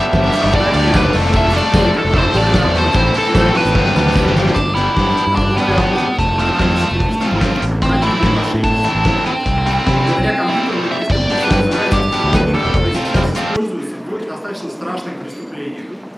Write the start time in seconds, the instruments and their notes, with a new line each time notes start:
Already playing: overdriven electric guitar G2 D3 G3 B3 D4 G4, lead electric guitar E5
0.12 fingered electric bass G1, overdriven electric guitar G2 D3 G3 B3 D4 G4, kick, snare, tambourine
0.32 overdriven electric guitar G2 D3 G3 B3 D4 G4, open hi-hat
0.43 fingered electric bass G1, snare
0.52 overdriven electric guitar G2 D3 G3 B3 D4 G4, lead electric guitar D5, kick
0.72 fingered electric bass D2, overdriven electric guitar G2 D3 G3 B3 D4 G4, open hi-hat, tambourine
0.77 lead electric guitar D5
0.92 overdriven electric guitar G2 D3 G3 B3 D4 G4, kick, snare, tambourine
0.96 lead electric guitar B4
1.04 fingered electric bass G1
1.11 fingered electric bass F1, overdriven electric guitar F3 A3 D4 A4, open hi-hat, tambourine
1.25 snare
1.32 overdriven electric guitar F3 A3 D4 A4, kick, tambourine
1.37 lead electric guitar E5
1.52 overdriven electric guitar F3 A3 D4 A4, open hi-hat, tambourine
1.57 lead electric guitar D5
1.72 fingered electric bass F1, overdriven electric guitar F3 A3 D4 A4, kick, snare, tambourine
1.92 overdriven electric guitar F3 A3 D4 A4, open hi-hat
1.97 lead electric guitar A4
2.04 fingered electric bass F1
2.13 overdriven electric guitar F3 A3 D4 A4, kick
2.18 lead electric guitar C5
2.33 fingered electric bass A1, overdriven electric guitar F3 A3 D4 A4, open hi-hat, tambourine
2.37 lead electric guitar D5
2.54 overdriven electric guitar F3 A3 D4 A4, kick, snare, tambourine
2.64 fingered electric bass E2
2.74 overdriven electric guitar F3 A3 D4 A4, lead electric guitar C5, open hi-hat
2.86 snare
2.94 fingered electric bass A1, overdriven electric guitar A2 E3 C4 E4 A4, kick, tambourine
3.14 overdriven electric guitar A2 E3 C4 E4 A4, lead electric guitar A4, open hi-hat, tambourine
3.34 fingered electric bass A1, overdriven electric guitar A2 E3 C4 E4 A4, kick, snare, tambourine
3.53 overdriven electric guitar A2 E3 C4 E4 A4, lead electric guitar B4, open hi-hat
3.65 fingered electric bass A1
3.73 fingered electric bass G1, overdriven electric guitar G2 D3 G3 B3 D4 G4, kick, snare
3.87 snare
3.94 fingered electric bass D2, overdriven electric guitar G2 D3 G3 B3 D4 G4, snare, tambourine
4.07 snare
4.14 overdriven electric guitar G2 D3 G3 B3 D4 G4, kick, snare, tambourine
4.25 fingered electric bass G1, snare
4.35 overdriven electric guitar G2 D3 G3 B3 D4 G4, snare, tambourine
4.47 snare
4.55 fingered electric bass G1, lead electric guitar D4, kick, closed hi-hat
4.75 overdriven electric guitar G3 B3 D4 G4, lead electric guitar E4, closed hi-hat
4.96 fingered electric bass G2, overdriven electric guitar G3 B3 D4 G4, kick, snare, closed hi-hat
5.17 closed hi-hat
5.26 fingered electric bass G2
5.36 lead electric guitar D4, kick, closed hi-hat
5.56 overdriven electric guitar G3 B3 D4 G4, lead electric guitar B3, closed hi-hat
5.68 fingered electric bass G1
5.78 overdriven electric guitar G3 B3 D4 G4, kick, snare, closed hi-hat
5.98 closed hi-hat
6.18 fingered electric bass F1, lead electric guitar A3, kick, closed hi-hat
6.39 overdriven electric guitar F3 A3 C4 F4, lead electric guitar A3, closed hi-hat
6.58 fingered electric bass F2, overdriven electric guitar F3 A3 C4 F4, lead electric guitar A3, kick, snare, closed hi-hat
6.81 closed hi-hat
6.91 fingered electric bass F1
7.00 kick, closed hi-hat
7.21 overdriven electric guitar F3 A3 C4 F4, closed hi-hat
7.32 fingered electric bass G#1
7.41 overdriven electric guitar F3 A3 C4 F4, kick, snare, closed hi-hat
7.62 fingered electric bass A1, closed hi-hat
7.82 lead electric guitar C4, kick, closed hi-hat
8.02 overdriven electric guitar E3 A3 C4 E4, lead electric guitar E4, closed hi-hat
8.22 fingered electric bass A2, overdriven electric guitar E3 A3 C4 E4, kick, snare, closed hi-hat
8.43 closed hi-hat
8.54 fingered electric bass A2
8.64 lead electric guitar D4, kick, closed hi-hat
8.84 overdriven electric guitar E3 A3 C4 E4, closed hi-hat
8.95 fingered electric bass A1
9.05 overdriven electric guitar E3 A3 C4 E4, kick, snare, closed hi-hat
9.25 lead electric guitar C4, closed hi-hat
9.46 fingered electric bass C2, kick, closed hi-hat
9.66 overdriven electric guitar E3 G3 C4 E4, closed hi-hat
9.86 fingered electric bass C3, overdriven electric guitar E3 G3 C4 E4, kick, snare, closed hi-hat
10.07 closed hi-hat
10.19 fingered electric bass C2
10.49 overdriven electric guitar E3 G3 C4 E4
10.69 overdriven electric guitar E3 G3 C4 E4
10.91 lead electric guitar E5
11.02 lead electric guitar E5
11.10 fingered electric bass G1, lead electric guitar D5, kick, crash, tambourine
11.21 tambourine
11.30 overdriven electric guitar G3 B3 D4 G4, closed hi-hat
11.41 lead electric guitar B4, tambourine
11.50 fingered electric bass G2, lead electric guitar B4, kick, snare, closed hi-hat, tambourine
11.71 overdriven electric guitar G3 B3 D4 G4, closed hi-hat, tambourine
11.91 fingered electric bass G2, lead electric guitar G4, kick, closed hi-hat
12.12 overdriven electric guitar G3 B3 D4 G4, closed hi-hat, tambourine
12.24 fingered electric bass D2
12.33 lead electric guitar B4, kick, snare, closed hi-hat, tambourine
12.54 overdriven electric guitar G3 B3 D4 G4, lead electric guitar A4, closed hi-hat, tambourine
12.65 fingered electric bass E1
12.74 fingered electric bass F1, kick, closed hi-hat, tambourine
12.86 tambourine
12.94 overdriven electric guitar F3 A3 C4 F4, closed hi-hat
13.05 tambourine
13.14 fingered electric bass F1, kick, snare, closed hi-hat, tambourine
13.35 overdriven electric guitar F3 A3 C4 F4, closed hi-hat, tambourine